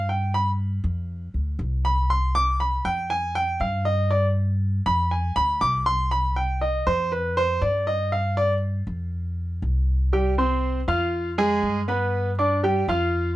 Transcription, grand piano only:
0.09 0.33 G5 medium
0.34 0.49 B5 loud
1.85 2.09 B5 medium
2.10 2.34 C6 medium
2.35 2.59 D6 loud
2.60 2.84 B5 medium
2.85 3.09 G5 loud
3.10 3.35 G#5 medium
3.35 3.60 G5 loud
3.61 3.85 F5 medium
3.85 4.10 D#5 medium
4.11 4.26 D5 medium
4.86 5.10 B5 loud
5.11 5.36 G#5 medium
5.36 5.60 B5 loud
5.61 5.86 D6 loud
5.86 6.11 C6 loud
6.11 6.36 B5 medium
6.36 6.61 G5 medium
6.61 6.86 D#5 medium
6.87 7.11 C5 loud
7.12 7.36 B4 medium
7.37 7.61 C5 loud
7.62 7.86 D5 medium
7.87 8.11 D#5 medium
8.12 8.37 F5 medium
8.37 8.52 D5 medium
10.13 10.33 G3 medium
10.13 10.33 G4 medium
10.13 10.34 G5 medium
10.38 10.79 C4 medium
10.38 10.79 C5 medium
10.38 10.79 C6 medium
10.88 11.29 F4 medium
10.88 11.29 F5 medium
10.88 11.29 F6 medium
11.38 11.79 G#3 medium
11.38 11.79 G#4 medium
11.38 11.79 G#5 loud
11.88 12.29 B3 medium
11.88 12.29 B4 medium
11.88 12.30 B5 medium
12.39 12.59 D4 medium
12.39 12.59 D5 medium
12.39 12.59 D6 medium
12.63 12.84 G3 medium
12.63 12.84 G4 medium
12.63 12.84 G5 medium
12.89 13.30 F4 medium
12.89 13.30 F5 medium
12.89 13.30 F6 medium

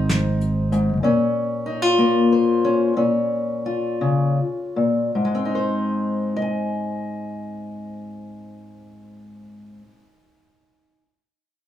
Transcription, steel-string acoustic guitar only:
0.00 0.71 G#2 medium
0.00 1.04 C4 medium
0.00 1.03 D#4 soft
0.00 1.06 C5 soft
0.72 1.03 G#2 medium
1.03 2.93 A#2 medium
1.03 2.63 C#4 soft
1.66 1.82 D#4 soft
1.82 2.97 F4 soft
1.98 2.93 A#3 medium
2.32 2.99 C5 soft
2.65 2.93 C#4 soft
2.96 4.38 A#2 medium
2.96 5.11 C#4 soft
3.66 5.11 F4 soft
4.01 4.38 C#3 soft
4.76 5.15 A#2 soft
5.15 9.81 G#2 soft
5.25 9.91 G#3 soft
5.35 10.01 C4 soft
5.45 6.36 D#4 soft
5.55 6.42 C5 soft
6.36 11.03 D#5 medium
6.42 11.08 G#5 soft

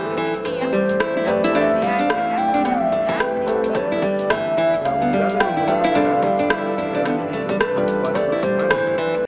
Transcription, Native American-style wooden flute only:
0.06 0.46 A4 medium
0.44 0.49 C5 medium
0.48 0.73 B4 medium
0.72 1.29 C5 loud
1.27 1.54 D5 loud
1.55 1.84 E5 loud
1.55 1.59 F5 medium
1.83 2.39 F5 loud
2.38 2.67 G5 loud
2.65 3.19 E5 loud
3.20 3.71 B4 loud
3.69 3.77 E5 medium
3.75 4.32 D5 loud
4.30 4.87 E5 loud
4.85 5.42 F5 loud
5.40 5.70 G5 loud
5.68 6.50 F5 loud
7.60 8.16 B4 loud
8.15 8.44 D5 loud
8.43 8.99 C5 loud
8.98 9.25 B4 loud

